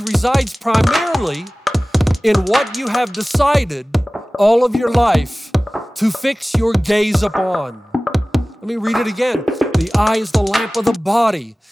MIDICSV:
0, 0, Header, 1, 3, 480
1, 0, Start_track
1, 0, Tempo, 400000
1, 174, Time_signature, 4, 2, 24, 8
1, 13153, End_track
2, 0, Start_track
2, 0, Title_t, "Percussion blips"
2, 894, Note_on_c, 9, 76, 52
2, 1014, Note_off_c, 9, 76, 0
2, 1043, Note_on_c, 9, 76, 50
2, 1066, Note_off_c, 9, 76, 0
2, 1066, Note_on_c, 9, 76, 41
2, 1088, Note_off_c, 9, 76, 0
2, 1088, Note_on_c, 9, 76, 34
2, 1112, Note_off_c, 9, 76, 0
2, 1112, Note_on_c, 9, 76, 28
2, 1232, Note_off_c, 9, 76, 0
2, 1374, Note_on_c, 9, 76, 80
2, 1494, Note_off_c, 9, 76, 0
2, 2003, Note_on_c, 9, 76, 81
2, 2123, Note_off_c, 9, 76, 0
2, 2815, Note_on_c, 9, 76, 54
2, 2935, Note_off_c, 9, 76, 0
2, 3534, Note_on_c, 9, 76, 52
2, 3654, Note_off_c, 9, 76, 0
2, 4735, Note_on_c, 9, 76, 49
2, 4855, Note_off_c, 9, 76, 0
2, 4883, Note_on_c, 9, 76, 48
2, 5003, Note_off_c, 9, 76, 0
2, 5214, Note_on_c, 9, 76, 73
2, 5334, Note_off_c, 9, 76, 0
2, 5695, Note_on_c, 9, 64, 84
2, 5815, Note_off_c, 9, 64, 0
2, 5844, Note_on_c, 9, 76, 71
2, 5964, Note_off_c, 9, 76, 0
2, 6174, Note_on_c, 9, 64, 77
2, 6294, Note_off_c, 9, 64, 0
2, 6654, Note_on_c, 9, 76, 48
2, 6774, Note_off_c, 9, 76, 0
2, 6803, Note_on_c, 9, 76, 48
2, 6923, Note_off_c, 9, 76, 0
2, 7375, Note_on_c, 9, 76, 46
2, 7495, Note_off_c, 9, 76, 0
2, 8575, Note_on_c, 9, 76, 48
2, 8695, Note_off_c, 9, 76, 0
2, 8723, Note_on_c, 9, 76, 45
2, 8843, Note_off_c, 9, 76, 0
2, 9054, Note_on_c, 9, 76, 69
2, 9174, Note_off_c, 9, 76, 0
2, 9534, Note_on_c, 9, 64, 78
2, 9654, Note_off_c, 9, 64, 0
2, 9683, Note_on_c, 9, 76, 69
2, 9803, Note_off_c, 9, 76, 0
2, 10013, Note_on_c, 9, 64, 80
2, 10133, Note_off_c, 9, 64, 0
2, 10642, Note_on_c, 9, 76, 47
2, 10762, Note_off_c, 9, 76, 0
2, 12084, Note_on_c, 9, 76, 53
2, 12204, Note_off_c, 9, 76, 0
2, 13043, Note_on_c, 9, 64, 82
2, 13153, Note_off_c, 9, 64, 0
2, 13153, End_track
3, 0, Start_track
3, 0, Title_t, "Drums"
3, 9, Note_on_c, 9, 42, 7
3, 46, Note_off_c, 9, 42, 0
3, 46, Note_on_c, 9, 42, 6
3, 83, Note_off_c, 9, 42, 0
3, 83, Note_on_c, 9, 42, 81
3, 129, Note_off_c, 9, 42, 0
3, 129, Note_on_c, 9, 42, 50
3, 174, Note_off_c, 9, 42, 0
3, 174, Note_on_c, 9, 36, 99
3, 174, Note_on_c, 9, 42, 51
3, 294, Note_off_c, 9, 36, 0
3, 294, Note_off_c, 9, 42, 0
3, 323, Note_on_c, 9, 42, 25
3, 414, Note_off_c, 9, 42, 0
3, 414, Note_on_c, 9, 36, 109
3, 414, Note_on_c, 9, 42, 82
3, 494, Note_off_c, 9, 42, 0
3, 494, Note_on_c, 9, 42, 67
3, 534, Note_off_c, 9, 36, 0
3, 563, Note_off_c, 9, 42, 0
3, 563, Note_on_c, 9, 42, 48
3, 574, Note_off_c, 9, 42, 0
3, 574, Note_on_c, 9, 42, 54
3, 654, Note_off_c, 9, 42, 0
3, 654, Note_on_c, 9, 42, 48
3, 774, Note_off_c, 9, 42, 0
3, 894, Note_on_c, 9, 36, 51
3, 894, Note_on_c, 9, 42, 87
3, 931, Note_off_c, 9, 36, 0
3, 931, Note_on_c, 9, 36, 63
3, 968, Note_off_c, 9, 36, 0
3, 968, Note_on_c, 9, 36, 80
3, 1005, Note_off_c, 9, 36, 0
3, 1005, Note_on_c, 9, 36, 93
3, 1014, Note_off_c, 9, 42, 0
3, 1043, Note_on_c, 9, 42, 50
3, 1125, Note_off_c, 9, 36, 0
3, 1134, Note_off_c, 9, 42, 0
3, 1134, Note_on_c, 9, 39, 112
3, 1134, Note_on_c, 9, 42, 51
3, 1254, Note_off_c, 9, 39, 0
3, 1254, Note_off_c, 9, 42, 0
3, 1283, Note_on_c, 9, 42, 25
3, 1374, Note_off_c, 9, 42, 0
3, 1374, Note_on_c, 9, 36, 77
3, 1374, Note_on_c, 9, 42, 89
3, 1494, Note_off_c, 9, 36, 0
3, 1494, Note_off_c, 9, 42, 0
3, 1523, Note_on_c, 9, 42, 51
3, 1615, Note_off_c, 9, 42, 0
3, 1615, Note_on_c, 9, 42, 48
3, 1735, Note_off_c, 9, 42, 0
3, 1763, Note_on_c, 9, 42, 26
3, 1883, Note_off_c, 9, 42, 0
3, 2003, Note_on_c, 9, 42, 51
3, 2094, Note_on_c, 9, 36, 97
3, 2095, Note_off_c, 9, 42, 0
3, 2095, Note_on_c, 9, 42, 52
3, 2214, Note_off_c, 9, 36, 0
3, 2215, Note_off_c, 9, 42, 0
3, 2334, Note_on_c, 9, 36, 106
3, 2334, Note_on_c, 9, 42, 91
3, 2408, Note_off_c, 9, 36, 0
3, 2408, Note_on_c, 9, 36, 87
3, 2454, Note_off_c, 9, 42, 0
3, 2483, Note_off_c, 9, 36, 0
3, 2483, Note_on_c, 9, 36, 75
3, 2483, Note_on_c, 9, 42, 51
3, 2528, Note_off_c, 9, 36, 0
3, 2528, Note_on_c, 9, 36, 60
3, 2575, Note_off_c, 9, 42, 0
3, 2575, Note_on_c, 9, 42, 51
3, 2648, Note_off_c, 9, 36, 0
3, 2695, Note_off_c, 9, 42, 0
3, 2724, Note_on_c, 9, 42, 27
3, 2814, Note_on_c, 9, 36, 111
3, 2815, Note_off_c, 9, 42, 0
3, 2815, Note_on_c, 9, 42, 90
3, 2934, Note_off_c, 9, 36, 0
3, 2935, Note_off_c, 9, 42, 0
3, 2963, Note_on_c, 9, 42, 51
3, 3054, Note_off_c, 9, 42, 0
3, 3054, Note_on_c, 9, 39, 110
3, 3054, Note_on_c, 9, 42, 52
3, 3174, Note_off_c, 9, 39, 0
3, 3174, Note_off_c, 9, 42, 0
3, 3203, Note_on_c, 9, 42, 25
3, 3294, Note_off_c, 9, 42, 0
3, 3294, Note_on_c, 9, 42, 92
3, 3414, Note_off_c, 9, 42, 0
3, 3443, Note_on_c, 9, 42, 54
3, 3534, Note_off_c, 9, 42, 0
3, 3534, Note_on_c, 9, 42, 52
3, 3654, Note_off_c, 9, 42, 0
3, 3683, Note_on_c, 9, 42, 27
3, 3774, Note_off_c, 9, 42, 0
3, 3774, Note_on_c, 9, 42, 54
3, 3849, Note_off_c, 9, 42, 0
3, 3849, Note_on_c, 9, 42, 64
3, 3923, Note_off_c, 9, 42, 0
3, 3923, Note_on_c, 9, 42, 73
3, 3969, Note_off_c, 9, 42, 0
3, 3969, Note_on_c, 9, 42, 80
3, 4014, Note_on_c, 9, 36, 92
3, 4089, Note_off_c, 9, 42, 0
3, 4134, Note_off_c, 9, 36, 0
3, 4163, Note_on_c, 9, 42, 26
3, 4254, Note_on_c, 9, 36, 106
3, 4283, Note_off_c, 9, 42, 0
3, 4374, Note_off_c, 9, 36, 0
3, 4494, Note_on_c, 9, 42, 50
3, 4614, Note_off_c, 9, 42, 0
3, 4644, Note_on_c, 9, 42, 25
3, 4734, Note_on_c, 9, 36, 108
3, 4764, Note_off_c, 9, 42, 0
3, 4854, Note_off_c, 9, 36, 0
3, 4974, Note_on_c, 9, 39, 104
3, 5094, Note_off_c, 9, 39, 0
3, 5123, Note_on_c, 9, 42, 24
3, 5214, Note_off_c, 9, 42, 0
3, 5214, Note_on_c, 9, 42, 84
3, 5334, Note_off_c, 9, 42, 0
3, 5363, Note_on_c, 9, 42, 51
3, 5454, Note_off_c, 9, 42, 0
3, 5454, Note_on_c, 9, 42, 46
3, 5574, Note_off_c, 9, 42, 0
3, 5603, Note_on_c, 9, 42, 26
3, 5695, Note_off_c, 9, 42, 0
3, 5695, Note_on_c, 9, 42, 89
3, 5815, Note_off_c, 9, 42, 0
3, 5844, Note_on_c, 9, 42, 22
3, 5866, Note_off_c, 9, 42, 0
3, 5866, Note_on_c, 9, 42, 25
3, 5889, Note_off_c, 9, 42, 0
3, 5889, Note_on_c, 9, 42, 28
3, 5934, Note_on_c, 9, 36, 99
3, 6009, Note_off_c, 9, 42, 0
3, 6054, Note_off_c, 9, 36, 0
3, 6174, Note_on_c, 9, 36, 109
3, 6294, Note_off_c, 9, 36, 0
3, 6414, Note_on_c, 9, 42, 50
3, 6534, Note_off_c, 9, 42, 0
3, 6563, Note_on_c, 9, 42, 25
3, 6654, Note_on_c, 9, 36, 112
3, 6683, Note_off_c, 9, 42, 0
3, 6774, Note_off_c, 9, 36, 0
3, 6894, Note_on_c, 9, 39, 111
3, 7014, Note_off_c, 9, 39, 0
3, 7043, Note_on_c, 9, 42, 24
3, 7163, Note_off_c, 9, 42, 0
3, 7283, Note_on_c, 9, 42, 50
3, 7375, Note_off_c, 9, 42, 0
3, 7375, Note_on_c, 9, 42, 50
3, 7495, Note_off_c, 9, 42, 0
3, 7524, Note_on_c, 9, 42, 25
3, 7569, Note_off_c, 9, 42, 0
3, 7569, Note_on_c, 9, 42, 89
3, 7689, Note_off_c, 9, 42, 0
3, 7764, Note_on_c, 9, 42, 49
3, 7854, Note_on_c, 9, 36, 98
3, 7884, Note_off_c, 9, 42, 0
3, 7974, Note_off_c, 9, 36, 0
3, 8004, Note_on_c, 9, 42, 24
3, 8094, Note_on_c, 9, 36, 112
3, 8124, Note_off_c, 9, 42, 0
3, 8214, Note_off_c, 9, 36, 0
3, 8244, Note_on_c, 9, 42, 46
3, 8335, Note_off_c, 9, 42, 0
3, 8335, Note_on_c, 9, 42, 48
3, 8455, Note_off_c, 9, 42, 0
3, 8484, Note_on_c, 9, 42, 25
3, 8574, Note_on_c, 9, 36, 114
3, 8575, Note_off_c, 9, 42, 0
3, 8575, Note_on_c, 9, 42, 40
3, 8624, Note_off_c, 9, 42, 0
3, 8624, Note_on_c, 9, 42, 47
3, 8654, Note_off_c, 9, 42, 0
3, 8654, Note_on_c, 9, 42, 53
3, 8694, Note_off_c, 9, 36, 0
3, 8723, Note_off_c, 9, 42, 0
3, 8723, Note_on_c, 9, 42, 61
3, 8734, Note_off_c, 9, 42, 0
3, 8734, Note_on_c, 9, 42, 67
3, 8784, Note_off_c, 9, 42, 0
3, 8784, Note_on_c, 9, 42, 73
3, 8814, Note_off_c, 9, 42, 0
3, 8814, Note_on_c, 9, 39, 114
3, 8814, Note_on_c, 9, 42, 50
3, 8934, Note_off_c, 9, 39, 0
3, 8934, Note_off_c, 9, 42, 0
3, 8963, Note_on_c, 9, 42, 24
3, 9054, Note_off_c, 9, 42, 0
3, 9054, Note_on_c, 9, 42, 84
3, 9174, Note_off_c, 9, 42, 0
3, 9203, Note_on_c, 9, 42, 49
3, 9294, Note_off_c, 9, 42, 0
3, 9294, Note_on_c, 9, 42, 49
3, 9414, Note_off_c, 9, 42, 0
3, 9443, Note_on_c, 9, 42, 25
3, 9534, Note_off_c, 9, 42, 0
3, 9534, Note_on_c, 9, 42, 87
3, 9654, Note_off_c, 9, 42, 0
3, 9683, Note_on_c, 9, 42, 50
3, 9773, Note_on_c, 9, 36, 97
3, 9803, Note_off_c, 9, 42, 0
3, 9893, Note_off_c, 9, 36, 0
3, 9922, Note_on_c, 9, 42, 25
3, 10013, Note_on_c, 9, 36, 114
3, 10042, Note_off_c, 9, 42, 0
3, 10133, Note_off_c, 9, 36, 0
3, 10162, Note_on_c, 9, 42, 46
3, 10254, Note_off_c, 9, 42, 0
3, 10254, Note_on_c, 9, 42, 48
3, 10374, Note_off_c, 9, 42, 0
3, 10493, Note_on_c, 9, 42, 77
3, 10531, Note_off_c, 9, 42, 0
3, 10531, Note_on_c, 9, 42, 64
3, 10568, Note_off_c, 9, 42, 0
3, 10568, Note_on_c, 9, 42, 53
3, 10605, Note_off_c, 9, 42, 0
3, 10605, Note_on_c, 9, 42, 43
3, 10642, Note_off_c, 9, 42, 0
3, 10642, Note_on_c, 9, 42, 46
3, 10734, Note_off_c, 9, 42, 0
3, 10734, Note_on_c, 9, 39, 109
3, 10734, Note_on_c, 9, 42, 48
3, 10854, Note_off_c, 9, 39, 0
3, 10854, Note_off_c, 9, 42, 0
3, 10883, Note_on_c, 9, 42, 24
3, 10974, Note_off_c, 9, 42, 0
3, 10974, Note_on_c, 9, 42, 83
3, 11094, Note_off_c, 9, 42, 0
3, 11123, Note_on_c, 9, 42, 47
3, 11214, Note_on_c, 9, 38, 62
3, 11243, Note_off_c, 9, 42, 0
3, 11334, Note_off_c, 9, 38, 0
3, 11374, Note_on_c, 9, 38, 81
3, 11494, Note_off_c, 9, 38, 0
3, 11534, Note_on_c, 9, 38, 89
3, 11654, Note_off_c, 9, 38, 0
3, 11694, Note_on_c, 9, 36, 102
3, 11694, Note_on_c, 9, 42, 51
3, 11769, Note_off_c, 9, 42, 0
3, 11769, Note_on_c, 9, 42, 42
3, 11814, Note_off_c, 9, 36, 0
3, 11843, Note_off_c, 9, 42, 0
3, 11843, Note_on_c, 9, 42, 37
3, 11889, Note_off_c, 9, 42, 0
3, 11889, Note_on_c, 9, 42, 30
3, 11934, Note_off_c, 9, 42, 0
3, 11934, Note_on_c, 9, 36, 115
3, 11934, Note_on_c, 9, 42, 92
3, 12054, Note_off_c, 9, 36, 0
3, 12054, Note_off_c, 9, 42, 0
3, 12084, Note_on_c, 9, 42, 54
3, 12174, Note_off_c, 9, 42, 0
3, 12174, Note_on_c, 9, 42, 53
3, 12294, Note_off_c, 9, 42, 0
3, 12323, Note_on_c, 9, 42, 28
3, 12414, Note_on_c, 9, 36, 115
3, 12415, Note_off_c, 9, 42, 0
3, 12415, Note_on_c, 9, 42, 94
3, 12534, Note_off_c, 9, 36, 0
3, 12535, Note_off_c, 9, 42, 0
3, 12563, Note_on_c, 9, 42, 53
3, 12655, Note_off_c, 9, 42, 0
3, 12655, Note_on_c, 9, 39, 117
3, 12655, Note_on_c, 9, 42, 55
3, 12775, Note_off_c, 9, 39, 0
3, 12775, Note_off_c, 9, 42, 0
3, 12894, Note_on_c, 9, 42, 98
3, 13014, Note_off_c, 9, 42, 0
3, 13043, Note_on_c, 9, 42, 55
3, 13153, Note_off_c, 9, 42, 0
3, 13153, End_track
0, 0, End_of_file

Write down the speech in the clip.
resides primarily in what you have decided all of your life to fix your gaze upon. Let me read it again. The eye is the lamp of the body.